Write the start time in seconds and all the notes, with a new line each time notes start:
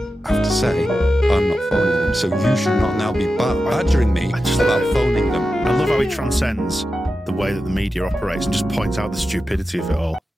Already playing: F#1 A#4
0.28 G#1 D#3 G#3 C#4 D#4 F#4 A#4
0.50 F#4
0.63 A#1 G#4
0.87 F#3 B3 F4 A#4 C#5
1.00 C#2
1.22 G#4
1.36 D#2
1.58 B4
1.71 F#2 A#2 F3 D#4 G#4 B4
2.07 A#2
2.31 D#3 G#3 C#4 F#4 C#5
2.43 G#2 D#4
2.66 F#4
2.78 F#2 D#3 G#3 C#4 F#4 A#4
3.14 F2 G#4
3.37 D#3 G#3 C#4 F#4 A#4
3.49 D#2
3.85 C#2 A#2 F3 D#4 G#4 B4
4.20 B1
4.44 D#3 G#3 C#4 F#4 A#4
4.56 G#1 B4
4.82 A#4
4.91 A#1 G#4
5.15 D#3 G#3 C#4 F#4 A#4
5.27 F#1 F#4
5.53 F4
5.62 A#1 G#3 C#4 D4 F#4 A#4
5.87 G#4
5.98 C#2
6.21 G#3 C#4 D4 F#4 G#4
6.33 D2
6.57 D#3 G#3 C#4 F#4 A#4
6.70 D#2
6.93 F#5
7.05 F2 D#5
7.28 D#3 G#3 C#4 F#4
7.40 C2
7.75 A#1
8.00 D#5
8.11 F#1 C#5
8.35 C3 C#3 F#3 F4
8.46 G#1
8.82 A#1 F#3 C4 F4 A#4
9.05 muted upright bass stroke
9.18 C#2
9.54 F2
9.78 F3 A#3 D#4 G#4
9.90 D#2
10.14 F#5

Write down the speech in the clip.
have to say, I'm not phoning them. So, you should not now be ba- badgering me about it. phoning them. I love how he transcends the way that the media operates and just points out the stupidity of it all.